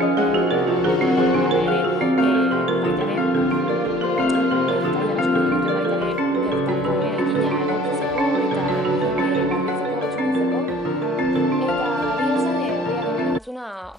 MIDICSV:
0, 0, Header, 1, 5, 480
1, 0, Start_track
1, 0, Tempo, 333333
1, 259, Time_signature, 6, 2, 24, 8
1, 19279, End_track
2, 0, Start_track
2, 0, Title_t, "Harp"
2, 0, Program_c, 0, 46
2, 0, Note_on_c, 0, 68, 84
2, 0, Note_on_c, 0, 70, 85
2, 0, Note_on_c, 0, 77, 104
2, 0, Note_on_c, 0, 80, 107
2, 0, Note_on_c, 0, 82, 115
2, 29, Note_on_c, 0, 75, 85
2, 258, Note_on_c, 0, 78, 105
2, 263, Note_off_c, 0, 82, 0
2, 278, Note_off_c, 0, 80, 0
2, 283, Note_off_c, 0, 68, 0
2, 283, Note_off_c, 0, 75, 0
2, 744, Note_on_c, 0, 74, 78
2, 1210, Note_off_c, 0, 70, 0
2, 1227, Note_on_c, 0, 70, 81
2, 1668, Note_off_c, 0, 78, 0
2, 1686, Note_on_c, 0, 78, 99
2, 1930, Note_on_c, 0, 68, 76
2, 2396, Note_off_c, 0, 77, 0
2, 2413, Note_on_c, 0, 77, 101
2, 2876, Note_off_c, 0, 74, 0
2, 2893, Note_on_c, 0, 74, 88
2, 3121, Note_off_c, 0, 77, 0
2, 3138, Note_on_c, 0, 77, 104
2, 3151, Note_off_c, 0, 78, 0
2, 3153, Note_off_c, 0, 68, 0
2, 3621, Note_on_c, 0, 72, 75
2, 4094, Note_on_c, 0, 69, 74
2, 4552, Note_off_c, 0, 77, 0
2, 4569, Note_on_c, 0, 77, 88
2, 4836, Note_on_c, 0, 67, 66
2, 5299, Note_off_c, 0, 74, 0
2, 5316, Note_on_c, 0, 74, 84
2, 5790, Note_off_c, 0, 72, 0
2, 5807, Note_on_c, 0, 72, 77
2, 6021, Note_off_c, 0, 77, 0
2, 6038, Note_on_c, 0, 77, 93
2, 6478, Note_off_c, 0, 72, 0
2, 6496, Note_on_c, 0, 72, 76
2, 6843, Note_off_c, 0, 70, 0
2, 6942, Note_off_c, 0, 69, 0
2, 6959, Note_on_c, 0, 69, 71
2, 7445, Note_off_c, 0, 77, 0
2, 7462, Note_on_c, 0, 77, 94
2, 7686, Note_off_c, 0, 67, 0
2, 7703, Note_on_c, 0, 67, 73
2, 8174, Note_off_c, 0, 74, 0
2, 8192, Note_on_c, 0, 74, 90
2, 8645, Note_off_c, 0, 72, 0
2, 8662, Note_on_c, 0, 72, 80
2, 8899, Note_on_c, 0, 81, 92
2, 8919, Note_off_c, 0, 77, 0
2, 8920, Note_off_c, 0, 67, 0
2, 8920, Note_off_c, 0, 72, 0
2, 9374, Note_off_c, 0, 74, 0
2, 9392, Note_on_c, 0, 74, 73
2, 9854, Note_on_c, 0, 71, 64
2, 10323, Note_off_c, 0, 81, 0
2, 10341, Note_on_c, 0, 81, 92
2, 10580, Note_off_c, 0, 69, 0
2, 10597, Note_on_c, 0, 69, 72
2, 11065, Note_on_c, 0, 78, 86
2, 11533, Note_off_c, 0, 74, 0
2, 11550, Note_on_c, 0, 74, 81
2, 11786, Note_off_c, 0, 81, 0
2, 11803, Note_on_c, 0, 81, 94
2, 12255, Note_off_c, 0, 74, 0
2, 12272, Note_on_c, 0, 74, 67
2, 12728, Note_off_c, 0, 71, 0
2, 12745, Note_on_c, 0, 71, 68
2, 13213, Note_off_c, 0, 81, 0
2, 13230, Note_on_c, 0, 81, 95
2, 13453, Note_off_c, 0, 69, 0
2, 13470, Note_on_c, 0, 69, 73
2, 13922, Note_off_c, 0, 78, 0
2, 13940, Note_on_c, 0, 78, 85
2, 14411, Note_off_c, 0, 74, 0
2, 14429, Note_on_c, 0, 74, 80
2, 14648, Note_off_c, 0, 81, 0
2, 14665, Note_on_c, 0, 81, 86
2, 14678, Note_off_c, 0, 78, 0
2, 14681, Note_off_c, 0, 71, 0
2, 15125, Note_off_c, 0, 74, 0
2, 15142, Note_on_c, 0, 74, 67
2, 15627, Note_on_c, 0, 70, 73
2, 16087, Note_off_c, 0, 81, 0
2, 16104, Note_on_c, 0, 81, 94
2, 16326, Note_off_c, 0, 69, 0
2, 16343, Note_on_c, 0, 69, 71
2, 16820, Note_on_c, 0, 77, 89
2, 17292, Note_off_c, 0, 74, 0
2, 17309, Note_on_c, 0, 74, 75
2, 17517, Note_off_c, 0, 81, 0
2, 17535, Note_on_c, 0, 81, 90
2, 18009, Note_off_c, 0, 74, 0
2, 18026, Note_on_c, 0, 74, 63
2, 18494, Note_off_c, 0, 70, 0
2, 18512, Note_on_c, 0, 70, 66
2, 18971, Note_off_c, 0, 81, 0
2, 18988, Note_on_c, 0, 81, 81
2, 19211, Note_off_c, 0, 69, 0
2, 19229, Note_on_c, 0, 69, 69
2, 19279, Note_off_c, 0, 69, 0
2, 19279, Note_off_c, 0, 70, 0
2, 19279, Note_off_c, 0, 74, 0
2, 19279, Note_off_c, 0, 77, 0
2, 19279, Note_off_c, 0, 81, 0
2, 19279, End_track
3, 0, Start_track
3, 0, Title_t, "Marimba"
3, 0, Program_c, 1, 12
3, 7, Note_on_c, 1, 61, 93
3, 247, Note_on_c, 1, 68, 86
3, 327, Note_off_c, 1, 61, 0
3, 495, Note_on_c, 1, 66, 84
3, 566, Note_off_c, 1, 68, 0
3, 728, Note_on_c, 1, 70, 95
3, 809, Note_off_c, 1, 66, 0
3, 973, Note_on_c, 1, 65, 75
3, 1047, Note_off_c, 1, 70, 0
3, 1215, Note_on_c, 1, 68, 88
3, 1289, Note_off_c, 1, 65, 0
3, 1455, Note_on_c, 1, 60, 99
3, 1529, Note_off_c, 1, 68, 0
3, 1696, Note_on_c, 1, 68, 70
3, 1769, Note_off_c, 1, 60, 0
3, 1935, Note_on_c, 1, 62, 80
3, 2010, Note_off_c, 1, 68, 0
3, 2175, Note_on_c, 1, 70, 110
3, 2249, Note_off_c, 1, 62, 0
3, 2411, Note_on_c, 1, 68, 77
3, 2489, Note_off_c, 1, 70, 0
3, 2656, Note_on_c, 1, 66, 77
3, 2728, Note_off_c, 1, 68, 0
3, 2893, Note_on_c, 1, 60, 91
3, 2970, Note_off_c, 1, 66, 0
3, 3117, Note_off_c, 1, 60, 0
3, 3134, Note_on_c, 1, 60, 88
3, 3382, Note_on_c, 1, 69, 82
3, 3449, Note_off_c, 1, 60, 0
3, 3618, Note_on_c, 1, 67, 77
3, 3692, Note_off_c, 1, 69, 0
3, 3860, Note_on_c, 1, 70, 91
3, 3930, Note_off_c, 1, 67, 0
3, 4101, Note_on_c, 1, 65, 84
3, 4171, Note_off_c, 1, 70, 0
3, 4334, Note_on_c, 1, 69, 78
3, 4411, Note_off_c, 1, 65, 0
3, 4572, Note_on_c, 1, 60, 81
3, 4649, Note_off_c, 1, 69, 0
3, 4819, Note_on_c, 1, 69, 79
3, 4888, Note_off_c, 1, 60, 0
3, 5059, Note_on_c, 1, 62, 80
3, 5131, Note_off_c, 1, 69, 0
3, 5299, Note_on_c, 1, 70, 80
3, 5371, Note_off_c, 1, 62, 0
3, 5543, Note_on_c, 1, 69, 65
3, 5611, Note_off_c, 1, 70, 0
3, 5778, Note_on_c, 1, 67, 77
3, 5852, Note_off_c, 1, 69, 0
3, 6017, Note_on_c, 1, 60, 95
3, 6090, Note_off_c, 1, 67, 0
3, 6261, Note_on_c, 1, 69, 69
3, 6330, Note_off_c, 1, 60, 0
3, 6501, Note_on_c, 1, 67, 75
3, 6571, Note_off_c, 1, 69, 0
3, 6745, Note_on_c, 1, 70, 84
3, 6811, Note_off_c, 1, 67, 0
3, 6982, Note_on_c, 1, 65, 78
3, 7053, Note_off_c, 1, 70, 0
3, 7226, Note_on_c, 1, 69, 66
3, 7292, Note_off_c, 1, 65, 0
3, 7467, Note_on_c, 1, 60, 84
3, 7533, Note_off_c, 1, 69, 0
3, 7708, Note_on_c, 1, 69, 74
3, 7773, Note_off_c, 1, 60, 0
3, 7947, Note_on_c, 1, 62, 83
3, 8014, Note_off_c, 1, 69, 0
3, 8180, Note_on_c, 1, 70, 78
3, 8254, Note_off_c, 1, 62, 0
3, 8421, Note_on_c, 1, 69, 67
3, 8491, Note_off_c, 1, 70, 0
3, 8664, Note_on_c, 1, 67, 73
3, 8732, Note_off_c, 1, 69, 0
3, 8899, Note_on_c, 1, 61, 92
3, 8973, Note_off_c, 1, 67, 0
3, 9141, Note_on_c, 1, 71, 76
3, 9211, Note_off_c, 1, 61, 0
3, 9384, Note_on_c, 1, 69, 72
3, 9451, Note_off_c, 1, 71, 0
3, 9629, Note_on_c, 1, 73, 86
3, 9692, Note_off_c, 1, 69, 0
3, 9861, Note_on_c, 1, 66, 78
3, 9934, Note_off_c, 1, 73, 0
3, 10105, Note_on_c, 1, 71, 65
3, 10171, Note_off_c, 1, 66, 0
3, 10345, Note_on_c, 1, 61, 89
3, 10413, Note_off_c, 1, 71, 0
3, 10587, Note_on_c, 1, 71, 80
3, 10653, Note_off_c, 1, 61, 0
3, 10821, Note_on_c, 1, 62, 79
3, 10893, Note_off_c, 1, 71, 0
3, 11063, Note_on_c, 1, 73, 86
3, 11131, Note_off_c, 1, 62, 0
3, 11302, Note_on_c, 1, 71, 73
3, 11372, Note_off_c, 1, 73, 0
3, 11542, Note_on_c, 1, 69, 70
3, 11612, Note_off_c, 1, 71, 0
3, 11779, Note_on_c, 1, 61, 96
3, 11852, Note_off_c, 1, 69, 0
3, 12026, Note_on_c, 1, 71, 72
3, 12091, Note_off_c, 1, 61, 0
3, 12257, Note_on_c, 1, 69, 71
3, 12333, Note_off_c, 1, 71, 0
3, 12504, Note_on_c, 1, 73, 95
3, 12570, Note_off_c, 1, 69, 0
3, 12742, Note_on_c, 1, 66, 77
3, 12813, Note_off_c, 1, 73, 0
3, 12982, Note_on_c, 1, 71, 74
3, 13052, Note_off_c, 1, 66, 0
3, 13220, Note_on_c, 1, 61, 92
3, 13292, Note_off_c, 1, 71, 0
3, 13460, Note_on_c, 1, 71, 75
3, 13531, Note_off_c, 1, 61, 0
3, 13699, Note_on_c, 1, 62, 81
3, 13771, Note_off_c, 1, 71, 0
3, 13940, Note_on_c, 1, 73, 88
3, 14011, Note_off_c, 1, 62, 0
3, 14185, Note_on_c, 1, 71, 73
3, 14251, Note_off_c, 1, 73, 0
3, 14420, Note_on_c, 1, 69, 72
3, 14493, Note_off_c, 1, 71, 0
3, 14661, Note_on_c, 1, 60, 86
3, 14731, Note_off_c, 1, 69, 0
3, 14903, Note_on_c, 1, 70, 74
3, 14971, Note_off_c, 1, 60, 0
3, 15212, Note_off_c, 1, 70, 0
3, 15382, Note_on_c, 1, 72, 87
3, 15624, Note_on_c, 1, 65, 75
3, 15692, Note_off_c, 1, 72, 0
3, 15867, Note_on_c, 1, 70, 70
3, 15933, Note_off_c, 1, 65, 0
3, 16109, Note_on_c, 1, 60, 88
3, 16173, Note_off_c, 1, 70, 0
3, 16352, Note_on_c, 1, 70, 70
3, 16414, Note_off_c, 1, 60, 0
3, 16586, Note_on_c, 1, 62, 77
3, 16655, Note_off_c, 1, 70, 0
3, 16828, Note_on_c, 1, 72, 76
3, 16893, Note_off_c, 1, 62, 0
3, 17073, Note_on_c, 1, 70, 60
3, 17134, Note_off_c, 1, 72, 0
3, 17314, Note_on_c, 1, 69, 68
3, 17375, Note_off_c, 1, 70, 0
3, 17554, Note_on_c, 1, 60, 82
3, 17616, Note_off_c, 1, 69, 0
3, 17792, Note_on_c, 1, 70, 71
3, 17856, Note_off_c, 1, 60, 0
3, 18095, Note_off_c, 1, 70, 0
3, 18270, Note_on_c, 1, 72, 80
3, 18511, Note_on_c, 1, 65, 73
3, 18575, Note_off_c, 1, 72, 0
3, 18752, Note_on_c, 1, 70, 66
3, 18815, Note_off_c, 1, 65, 0
3, 18985, Note_on_c, 1, 60, 70
3, 19055, Note_off_c, 1, 70, 0
3, 19227, Note_on_c, 1, 70, 69
3, 19279, Note_off_c, 1, 60, 0
3, 19279, Note_off_c, 1, 70, 0
3, 19279, End_track
4, 0, Start_track
4, 0, Title_t, "String section"
4, 0, Program_c, 2, 48
4, 245, Note_on_c, 2, 66, 86
4, 248, Note_on_c, 2, 72, 80
4, 2834, Note_off_c, 2, 66, 0
4, 2836, Note_off_c, 2, 72, 0
4, 3141, Note_on_c, 2, 58, 70
4, 3144, Note_on_c, 2, 65, 76
4, 8602, Note_off_c, 2, 58, 0
4, 8603, Note_off_c, 2, 65, 0
4, 8901, Note_on_c, 2, 62, 77
4, 8905, Note_on_c, 2, 69, 77
4, 14362, Note_off_c, 2, 62, 0
4, 14364, Note_off_c, 2, 69, 0
4, 14655, Note_on_c, 2, 62, 83
4, 14661, Note_on_c, 2, 81, 76
4, 19279, Note_off_c, 2, 62, 0
4, 19279, Note_off_c, 2, 81, 0
4, 19279, End_track
5, 0, Start_track
5, 0, Title_t, "Grand piano"
5, 0, Program_c, 3, 0
5, 243, Note_on_c, 3, 56, 94
5, 485, Note_on_c, 3, 53, 76
5, 565, Note_off_c, 3, 56, 0
5, 724, Note_on_c, 3, 48, 84
5, 806, Note_off_c, 3, 53, 0
5, 969, Note_on_c, 3, 53, 96
5, 1046, Note_off_c, 3, 48, 0
5, 1210, Note_on_c, 3, 50, 78
5, 1287, Note_off_c, 3, 53, 0
5, 1446, Note_on_c, 3, 54, 89
5, 1528, Note_off_c, 3, 50, 0
5, 1694, Note_on_c, 3, 53, 94
5, 1766, Note_off_c, 3, 54, 0
5, 1932, Note_on_c, 3, 50, 82
5, 2009, Note_off_c, 3, 53, 0
5, 2168, Note_on_c, 3, 53, 78
5, 2248, Note_off_c, 3, 50, 0
5, 2487, Note_off_c, 3, 53, 0
5, 2653, Note_on_c, 3, 53, 77
5, 2969, Note_off_c, 3, 53, 0
5, 3138, Note_on_c, 3, 57, 92
5, 3388, Note_on_c, 3, 53, 75
5, 3451, Note_off_c, 3, 57, 0
5, 3623, Note_on_c, 3, 48, 81
5, 3694, Note_off_c, 3, 53, 0
5, 3862, Note_on_c, 3, 53, 84
5, 3932, Note_off_c, 3, 48, 0
5, 4102, Note_on_c, 3, 50, 75
5, 4172, Note_off_c, 3, 53, 0
5, 4328, Note_on_c, 3, 55, 80
5, 4412, Note_off_c, 3, 50, 0
5, 4574, Note_on_c, 3, 53, 86
5, 4647, Note_off_c, 3, 55, 0
5, 4812, Note_on_c, 3, 50, 68
5, 4889, Note_off_c, 3, 53, 0
5, 5062, Note_on_c, 3, 53, 71
5, 5128, Note_off_c, 3, 50, 0
5, 5372, Note_off_c, 3, 53, 0
5, 5538, Note_on_c, 3, 53, 75
5, 5850, Note_off_c, 3, 53, 0
5, 6017, Note_on_c, 3, 57, 83
5, 6258, Note_on_c, 3, 53, 67
5, 6330, Note_off_c, 3, 57, 0
5, 6498, Note_on_c, 3, 48, 76
5, 6570, Note_off_c, 3, 53, 0
5, 6733, Note_on_c, 3, 53, 94
5, 6810, Note_off_c, 3, 48, 0
5, 6974, Note_on_c, 3, 50, 77
5, 7049, Note_off_c, 3, 53, 0
5, 7215, Note_on_c, 3, 55, 72
5, 7289, Note_off_c, 3, 50, 0
5, 7453, Note_on_c, 3, 53, 88
5, 7529, Note_off_c, 3, 55, 0
5, 7697, Note_on_c, 3, 50, 71
5, 7769, Note_off_c, 3, 53, 0
5, 7933, Note_on_c, 3, 53, 71
5, 8010, Note_off_c, 3, 50, 0
5, 8248, Note_off_c, 3, 53, 0
5, 8414, Note_on_c, 3, 53, 78
5, 8729, Note_off_c, 3, 53, 0
5, 9150, Note_on_c, 3, 54, 67
5, 9388, Note_on_c, 3, 49, 73
5, 9455, Note_off_c, 3, 54, 0
5, 9624, Note_on_c, 3, 54, 86
5, 9694, Note_off_c, 3, 49, 0
5, 9862, Note_on_c, 3, 50, 69
5, 9932, Note_off_c, 3, 54, 0
5, 10103, Note_on_c, 3, 57, 74
5, 10172, Note_off_c, 3, 50, 0
5, 10344, Note_on_c, 3, 54, 87
5, 10412, Note_off_c, 3, 57, 0
5, 10580, Note_on_c, 3, 50, 75
5, 10653, Note_off_c, 3, 54, 0
5, 10818, Note_on_c, 3, 54, 68
5, 10891, Note_off_c, 3, 50, 0
5, 11130, Note_off_c, 3, 54, 0
5, 12020, Note_on_c, 3, 54, 70
5, 12260, Note_on_c, 3, 49, 76
5, 12331, Note_off_c, 3, 54, 0
5, 12506, Note_on_c, 3, 54, 95
5, 12571, Note_off_c, 3, 49, 0
5, 12744, Note_on_c, 3, 50, 73
5, 12813, Note_off_c, 3, 54, 0
5, 12984, Note_on_c, 3, 57, 78
5, 13053, Note_off_c, 3, 50, 0
5, 13226, Note_on_c, 3, 54, 89
5, 13293, Note_off_c, 3, 57, 0
5, 13460, Note_on_c, 3, 50, 70
5, 13533, Note_off_c, 3, 54, 0
5, 13695, Note_on_c, 3, 54, 67
5, 13771, Note_off_c, 3, 50, 0
5, 14009, Note_off_c, 3, 54, 0
5, 14895, Note_on_c, 3, 53, 68
5, 15209, Note_off_c, 3, 53, 0
5, 15380, Note_on_c, 3, 53, 87
5, 15623, Note_on_c, 3, 50, 75
5, 15691, Note_off_c, 3, 53, 0
5, 15863, Note_on_c, 3, 57, 74
5, 15932, Note_off_c, 3, 50, 0
5, 16098, Note_on_c, 3, 53, 86
5, 16172, Note_off_c, 3, 57, 0
5, 16350, Note_on_c, 3, 50, 66
5, 16410, Note_off_c, 3, 53, 0
5, 16582, Note_on_c, 3, 53, 70
5, 16655, Note_off_c, 3, 50, 0
5, 16892, Note_off_c, 3, 53, 0
5, 17793, Note_on_c, 3, 53, 64
5, 18095, Note_off_c, 3, 53, 0
5, 18270, Note_on_c, 3, 53, 81
5, 18519, Note_on_c, 3, 50, 63
5, 18575, Note_off_c, 3, 53, 0
5, 18763, Note_on_c, 3, 57, 72
5, 18818, Note_off_c, 3, 50, 0
5, 18981, Note_on_c, 3, 53, 79
5, 19059, Note_off_c, 3, 57, 0
5, 19225, Note_on_c, 3, 50, 65
5, 19279, Note_off_c, 3, 50, 0
5, 19279, Note_off_c, 3, 53, 0
5, 19279, End_track
0, 0, End_of_file